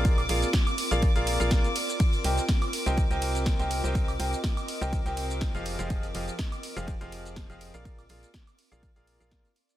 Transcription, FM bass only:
X:1
M:4/4
L:1/16
Q:"Swing 16ths" 1/4=123
K:Fdor
V:1 name="FM bass" clef=bass
B,,,2 B,,, z4 B,,,2 B,,,2 B,,,2 z3 | z2 C,, z4 C,,2 C,,4 C,,2 C,,- | C,,2 C,, z4 C,,2 C,,4 F,,,2 F,,,- | F,,,2 F,,, z4 F,,,2 F,,,4 F,,,2 B,,,- |
B,,,2 B,,, z4 B,,,2 B,,,2 B,,,2 z3 |]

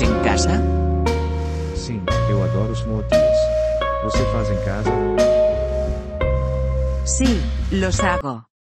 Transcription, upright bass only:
X:1
M:4/4
L:1/8
Q:"Swing" 1/4=58
K:Ebdor
V:1 name="Upright bass" clef=bass
E,,3 z B,,,4 | A,,,2- (3A,,, C,, E,, C,,2- (3C,, G,, A,, |]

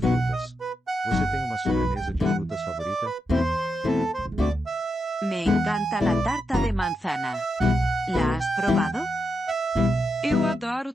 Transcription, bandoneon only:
X:1
M:4/4
L:1/8
Q:1/4=111
K:Em
V:1 name="Bandoneon"
f ^d B f3 B g | f e d B c2 A c | d e3 f ^g d b | ^a ^g f e f2 B =g- |
g f2 e4 z |]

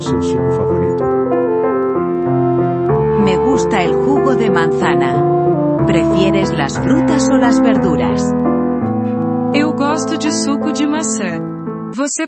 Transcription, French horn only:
X:1
M:3/4
L:1/16
Q:1/4=62
K:Am
V:1 name="French horn"
A4 G B A G F4 | A4 G4 F3 D | E3 z C4 B,4 | B,4 A,6 z2 |]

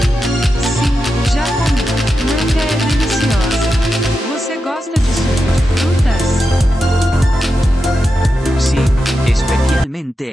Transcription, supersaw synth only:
X:1
M:4/4
L:1/16
Q:1/4=146
K:F
V:1 name="Supersaw synth"
[B,_DFG_d]2 [B,DFGd]2 z [B,DFGd]2 [B,DFGd]3 [B,DFGd]2 [B,DFGd]3 [B,DFGd] | [A,CEGc]2 [A,CEGc]2 z [A,CEGc]2 [A,CEGc]3 [A,CEGc]2 [A,CEGc]3 [A,CEGc] | [A,CEGc]2 [A,CEGc]2 z [A,CEGc]2 [A,CEGc] z8 | [A,CEFc]2 [A,CEFc]2 z [A,CEFc]2 [A,CEFc]3 [A,CEFc]2 [A,CEFc]3 [A,CEFc] |
[A,CEFc]2 [A,CEFc]2 z [A,CEFc]2 [A,CEFc]3 [A,CEFc]2 [A,CEFc]3 [A,CEFc] | [B,CEGc]2 [B,CEGc]2 z [B,CEGc]2 [B,CEGc]3 [B,CEGc]2 [B,CEGc]3 [B,CEGc] |]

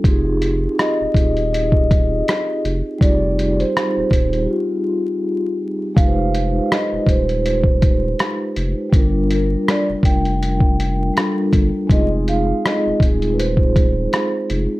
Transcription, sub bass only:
X:1
M:4/4
L:1/16
Q:"Swing 16ths" 1/4=81
K:Fdor
V:1 name="Sub bass" clef=bass
F,,,4 z E,,, E,,,6 z2 F,,, z | F,,,4 z E,,, E,,,2 z8 | F,,,4 z E,,, E,,,6 z2 F,,, z | G,,,4 z F,,, F,,,6 z2 G,,, z |
F,,,4 z E,,, E,,,6 z2 F,,, z |]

